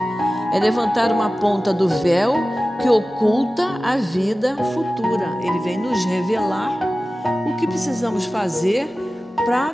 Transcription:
0.00 1.87 B2 medium
0.00 1.43 F#3 soft
0.00 0.58 F#5 medium
0.00 0.19 A#5 medium
0.00 1.93 B5 medium
0.00 1.93 C#6 medium
0.19 1.02 D#4 soft
0.19 0.63 G#5 medium
0.61 1.45 F#4 medium
0.61 0.81 F#5 medium
0.84 1.03 G#5 medium
1.03 1.88 D#4 medium
1.03 1.87 B4 medium
1.03 1.94 F5 medium
1.47 1.90 F#4 soft
1.90 2.77 C#3 medium
1.90 2.78 A#4 medium
1.90 2.78 C#5 medium
1.90 2.32 F#5 medium
2.34 3.22 A#3 soft
2.34 2.55 A#5 medium
2.57 2.79 G#5 medium
2.79 3.65 C#3 soft
2.79 4.09 A#4 soft
2.79 4.10 C#5 soft
2.79 4.09 F#5 medium
3.24 3.67 A#3 soft
3.68 4.56 C#3 medium
4.14 4.57 G#3 soft
4.58 7.20 B2 medium
4.58 5.89 B4 soft
4.58 5.89 D#5 medium
4.58 5.00 G#5 medium
5.04 6.76 F#3 soft
5.04 5.50 A#5 medium
5.48 6.37 D#4 soft
5.48 5.94 B5 medium
5.92 6.80 F#4 soft
5.92 6.34 A#5 medium
6.36 7.22 D#4 medium
6.36 6.77 G#5 medium
6.81 7.23 F#4 medium
6.81 7.24 F#5 medium
7.24 9.69 A#2 medium
7.24 9.35 D#5 medium
7.24 9.35 F#5 medium
7.24 9.35 A#5 medium
7.67 9.34 F#3 soft
8.10 8.95 F#4 soft
8.53 9.38 A#4 medium
8.97 9.69 F#4 medium
9.38 9.69 A#4 medium
9.38 9.69 A#5 loud

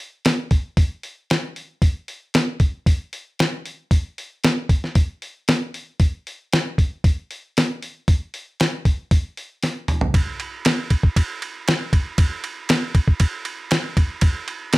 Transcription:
0.25 snare loud
0.25 open hi-hat medium
0.51 kick medium
0.51 open hi-hat soft
0.77 kick loud
0.77 open hi-hat medium
1.03 open hi-hat soft
1.30 snare medium
1.30 open hi-hat medium
1.56 open hi-hat soft
1.82 kick loud
1.82 open hi-hat medium
2.08 open hi-hat soft
2.34 snare loud
2.34 open hi-hat medium
2.60 kick medium
2.60 open hi-hat soft
2.86 kick loud
2.86 open hi-hat medium
3.13 open hi-hat soft
3.39 snare loud
3.39 open hi-hat medium
3.66 open hi-hat soft
3.91 kick loud
3.91 open hi-hat medium
4.18 open hi-hat soft
4.44 snare loud
4.44 open hi-hat medium
4.69 kick medium
4.69 open hi-hat medium
4.84 snare soft
4.95 kick loud
4.95 open hi-hat medium
5.22 open hi-hat soft
5.48 snare medium
5.48 open hi-hat medium
5.74 open hi-hat soft
6.00 kick loud
6.00 open hi-hat medium
6.27 open hi-hat soft
6.53 snare loud
6.53 open hi-hat medium
6.78 kick medium
6.78 open hi-hat soft
7.04 kick loud
7.04 open hi-hat medium
7.31 open hi-hat soft
7.57 snare medium
7.57 open hi-hat medium
7.82 open hi-hat soft
8.08 kick loud
8.08 open hi-hat medium
8.34 open hi-hat soft
8.60 snare loud
8.60 open hi-hat medium
8.85 kick medium
8.85 open hi-hat medium
9.11 kick loud
9.11 open hi-hat medium
9.37 open hi-hat soft
9.63 snare medium
9.63 open hi-hat medium
9.88 mid tom medium
9.88 open hi-hat soft
10.01 floor tom medium
10.14 kick loud
10.14 ride medium
10.40 ride medium
10.65 snare loud
10.65 ride medium
10.90 kick medium
10.90 ride medium
11.03 kick medium
11.16 kick medium
11.16 ride medium
11.42 ride medium
11.68 snare loud
11.68 ride medium
11.93 kick medium
11.93 ride medium
12.18 kick loud
12.18 ride medium
12.44 ride medium
12.69 snare loud
12.69 ride medium
12.95 kick medium
12.95 ride medium
13.08 kick medium
13.20 kick medium
13.20 ride medium
13.45 ride medium
13.71 snare loud
13.71 ride medium
13.97 kick medium
13.97 ride medium
14.21 kick loud
14.21 ride medium
14.48 ride medium
14.73 snare loud
14.73 ride medium

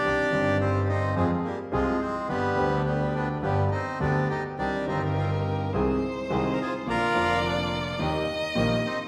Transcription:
0.00 0.58 D4 medium
0.00 0.57 G4 loud
0.04 0.28 C2 medium
0.04 0.28 C3 medium
0.04 0.28 D#3 soft
0.04 0.28 C4 soft
0.04 0.28 C4 medium
0.04 0.28 D4 soft
0.04 0.29 D4 medium
0.04 0.29 D#4 medium
0.04 0.28 G4 medium
0.31 1.12 G1 medium
0.31 1.12 G1 loud
0.31 1.12 G2 medium
0.31 1.11 D#3 medium
0.31 1.12 C4 medium
0.31 1.13 D4 medium
0.31 1.13 G4 medium
0.61 0.88 G3 medium
0.61 0.87 C4 medium
0.89 1.15 C4 medium
0.89 1.15 D#4 loud
1.16 1.40 F2 medium
1.16 1.40 F2 loud
1.16 1.40 F3 medium
1.16 1.40 G#3 medium
1.16 1.31 G#3 medium
1.16 1.29 C4 medium
1.16 1.40 C4 medium
1.16 1.40 F4 medium
1.16 1.40 G#4 medium
1.44 1.59 G3 medium
1.44 1.57 A#3 medium
1.71 1.96 C2 medium
1.71 1.96 C3 medium
1.71 1.96 F3 medium
1.71 1.96 G#3 medium
1.71 2.02 G#3 loud
1.71 1.96 C4 medium
1.71 1.96 F4 medium
1.71 1.96 G#4 loud
1.71 1.96 G#4 medium
1.75 2.00 F3 medium
2.01 2.29 G#3 medium
2.01 2.27 C4 medium
2.28 2.52 G1 medium
2.28 2.52 G2 medium
2.28 2.52 D3 soft
2.28 2.52 G3 soft
2.28 2.83 G3 medium
2.28 2.52 B3 medium
2.28 2.52 B3 soft
2.28 2.81 B3 loud
2.28 2.52 D4 medium
2.28 2.52 G4 medium
2.28 2.53 G4 medium
2.55 3.38 D2 loud
2.55 3.38 D2 medium
2.55 3.38 D3 medium
2.55 3.38 G3 medium
2.55 3.38 B3 loud
2.55 3.38 B3 medium
2.55 3.38 D4 medium
2.55 3.38 G4 loud
2.59 3.39 G4 medium
2.86 3.13 G3 medium
2.86 3.15 B3 medium
3.14 3.29 B3 medium
3.14 3.27 D4 medium
3.42 3.66 G1 loud
3.42 3.67 G1 loud
3.42 3.67 G2 medium
3.42 3.66 D3 medium
3.42 3.67 G3 medium
3.42 3.70 G3 medium
3.42 3.66 B3 medium
3.42 3.67 B3 medium
3.42 3.69 B3 medium
3.42 3.67 D4 medium
3.42 3.67 G4 medium
3.71 3.99 C4 medium
3.71 3.98 D#4 medium
4.00 4.24 D2 medium
4.00 4.25 D2 medium
4.00 4.25 D3 medium
4.00 4.25 G3 medium
4.00 4.25 B3 medium
4.00 4.29 B3 medium
4.00 4.25 D4 medium
4.00 4.28 D4 medium
4.00 4.25 G4 loud
4.00 4.25 G4 medium
4.29 4.44 D#4 medium
4.29 4.42 G4 medium
4.58 4.83 C2 medium
4.58 4.83 C2 soft
4.58 4.83 C3 medium
4.58 4.83 D#3 soft
4.58 4.83 G3 soft
4.58 4.87 G3 medium
4.58 4.83 C4 soft
4.58 4.83 C4 medium
4.58 4.86 D4 loud
4.58 4.83 D#4 medium
4.58 4.83 G4 medium
4.58 5.74 A#4 medium
4.85 5.69 G1 loud
4.85 5.69 G1 medium
4.85 5.69 G2 medium
4.85 5.68 D#3 medium
4.85 5.69 G3 medium
4.85 5.69 C4 medium
4.85 5.69 D#4 medium
4.85 5.01 D#4 medium
4.85 5.69 G4 loud
4.85 5.70 G4 medium
4.90 5.02 C4 medium
5.17 5.31 C4 medium
5.17 5.30 F4 medium
5.73 5.97 C2 loud
5.73 5.97 C2 medium
5.73 5.98 C3 loud
5.73 5.97 D#3 medium
5.73 5.98 G#3 medium
5.73 5.97 C4 medium
5.73 5.98 C4 medium
5.73 5.98 D#4 medium
5.73 5.98 G#4 medium
5.73 6.88 C5 loud
6.30 6.54 C2 medium
6.30 6.54 C2 loud
6.30 6.54 C3 medium
6.30 6.54 D#3 medium
6.30 6.54 G#3 medium
6.30 6.54 C4 medium
6.30 6.54 D#4 medium
6.30 6.54 G#4 medium
6.53 6.59 A#4 medium
6.61 6.73 F4 medium
6.61 6.74 G#4 medium
6.86 7.10 A#1 medium
6.86 7.11 A#1 medium
6.86 7.10 A#2 medium
6.86 7.10 D3 medium
6.86 7.10 F3 soft
6.86 7.10 A#3 soft
6.86 7.11 A#3 medium
6.86 7.11 D4 medium
6.86 7.11 F4 medium
6.86 7.41 F4 loud
6.86 7.46 A#4 loud
6.86 8.01 D5 loud
7.13 7.95 F1 medium
7.13 7.95 F2 medium
7.13 7.94 D3 medium
7.13 7.95 F3 medium
7.13 7.95 A#3 medium
7.13 7.96 A#3 medium
7.13 7.95 D4 medium
7.13 7.96 F4 loud
7.17 7.96 F4 medium
7.46 7.58 D4 medium
7.46 7.58 F4 medium
7.99 8.23 D#2 medium
7.99 8.23 D#2 loud
7.99 8.23 D#3 medium
7.99 8.23 G3 medium
7.99 8.23 A#3 medium
7.99 8.23 D#4 medium
7.99 8.23 G4 loud
7.99 8.23 G4 medium
7.99 9.08 D#5 loud
8.55 8.79 A#1 loud
8.55 8.79 A#2 loud
8.55 8.79 D#3 medium
8.55 8.79 G3 medium
8.55 8.79 A#3 medium
8.55 8.79 D#4 medium
8.55 8.79 G4 medium
8.55 8.79 G4 loud
8.86 8.98 C4 medium
8.86 8.98 D#4 loud

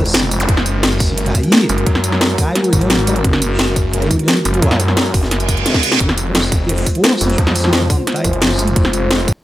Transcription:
0.00 0.13 F#1 medium
0.00 5.96 G#3 medium
0.00 0.45 F4 medium
0.00 0.45 C5 medium
0.06 closed hi-hat soft
0.14 0.47 F1 medium
0.14 snare loud
0.14 closed hi-hat medium
0.23 tambourine soft
0.31 closed hi-hat medium
0.31 tambourine medium
0.40 closed hi-hat soft
0.40 zap medium
0.49 0.82 F#1 loud
0.49 5.96 F#4 medium
0.49 5.96 A#4 medium
0.49 kick loud
0.49 closed hi-hat medium
0.57 snare medium
0.66 closed hi-hat medium
0.66 tambourine medium
0.83 1.33 F#1 loud
0.83 snare loud
0.83 closed hi-hat medium
0.92 tambourine soft
1.00 kick loud
1.00 closed hi-hat medium
1.00 tambourine medium
1.18 closed hi-hat medium
1.26 closed hi-hat soft
1.35 kick medium
1.35 closed hi-hat medium
1.35 tambourine medium
1.43 closed hi-hat soft
1.52 snare loud
1.52 closed hi-hat medium
1.61 tambourine soft
1.69 1.85 F#1 loud
1.69 closed hi-hat medium
1.69 tambourine medium
1.78 closed hi-hat soft
1.86 2.37 F#2 loud
1.86 kick loud
1.86 closed hi-hat medium
1.95 snare medium
2.04 closed hi-hat medium
2.04 tambourine medium
2.12 snare soft
2.21 snare loud
2.21 closed hi-hat medium
2.30 tambourine soft
2.38 kick loud
2.38 open hi-hat medium
2.38 tambourine medium
2.55 snare soft
2.55 closed hi-hat medium
2.64 closed hi-hat soft
2.64 tambourine soft
2.73 3.23 G#1 loud
2.73 kick medium
2.73 closed hi-hat medium
2.73 tambourine medium
2.81 closed hi-hat soft
2.90 snare loud
2.90 closed hi-hat medium
2.99 tambourine soft
3.07 closed hi-hat medium
3.07 tambourine medium
3.16 closed hi-hat soft
3.24 3.58 F#1 loud
3.24 kick loud
3.24 closed hi-hat medium
3.33 snare medium
3.42 closed hi-hat medium
3.42 tambourine medium
3.59 4.09 F#1 loud
3.59 snare loud
3.59 closed hi-hat medium
3.68 tambourine soft
3.76 kick loud
3.76 closed hi-hat medium
3.76 tambourine medium
3.93 closed hi-hat medium
4.02 closed hi-hat soft
4.11 kick medium
4.11 closed hi-hat medium
4.11 tambourine medium
4.19 closed hi-hat soft
4.28 snare loud
4.28 closed hi-hat loud
4.37 tambourine soft
4.45 4.61 F#1 loud
4.45 closed hi-hat medium
4.45 tambourine medium
4.54 closed hi-hat soft
4.62 5.13 F#2 loud
4.62 kick loud
4.62 closed hi-hat loud
4.71 snare medium
4.71 tambourine soft
4.80 closed hi-hat medium
4.80 tambourine medium
4.88 snare soft
4.97 snare loud
4.97 closed hi-hat loud
5.06 tambourine soft
5.14 5.64 F#1 loud
5.14 kick loud
5.14 open hi-hat medium
5.14 tambourine medium
5.23 snare soft
5.31 snare soft
5.31 closed hi-hat loud
5.31 reverse cymbal medium
5.40 closed hi-hat soft
5.40 tambourine soft
5.49 kick medium
5.49 closed hi-hat medium
5.49 tambourine medium
5.57 closed hi-hat soft
5.66 snare medium
5.66 closed hi-hat loud
5.74 kick medium
5.74 snare medium
5.74 tambourine soft
5.83 closed hi-hat medium
5.83 tambourine medium
5.92 snare medium
5.92 closed hi-hat soft
6.00 6.33 F1 loud
6.00 9.33 G#3 medium
6.00 9.33 F4 medium
6.00 9.33 C5 medium
6.00 kick loud
6.00 closed hi-hat medium
6.09 snare medium
6.18 closed hi-hat medium
6.18 tambourine medium
6.35 6.85 F1 loud
6.35 snare loud
6.35 closed hi-hat loud
6.43 tambourine soft
6.52 kick loud
6.52 closed hi-hat medium
6.52 tambourine medium
6.69 closed hi-hat medium
6.78 closed hi-hat soft
6.86 kick medium
6.86 closed hi-hat medium
6.86 tambourine medium
6.95 closed hi-hat soft
7.04 snare loud
7.04 closed hi-hat loud
7.12 tambourine soft
7.21 7.37 F1 loud
7.21 closed hi-hat medium
7.21 tambourine medium
7.30 closed hi-hat soft
7.38 7.89 F2 loud
7.38 kick loud
7.38 closed hi-hat medium
7.47 snare medium
7.56 closed hi-hat medium
7.56 tambourine medium
7.64 snare soft
7.73 snare loud
7.73 closed hi-hat loud
7.81 tambourine soft
7.90 kick loud
7.90 open hi-hat medium
7.90 tambourine medium
8.07 snare soft
8.07 closed hi-hat medium
8.16 closed hi-hat soft
8.16 tambourine soft
8.24 8.75 F#1 loud
8.24 kick medium
8.24 closed hi-hat medium
8.24 tambourine medium
8.33 closed hi-hat soft
8.42 snare loud
8.42 closed hi-hat loud
8.50 tambourine soft
8.59 closed hi-hat medium
8.59 tambourine medium
8.68 closed hi-hat soft
8.76 9.09 F1 loud
8.76 kick loud
8.76 closed hi-hat medium
8.85 snare medium
8.93 closed hi-hat medium
8.93 tambourine medium
9.11 9.33 F1 loud
9.11 snare loud
9.11 closed hi-hat medium
9.19 tambourine soft
9.28 kick loud
9.28 closed hi-hat medium
9.28 tambourine medium

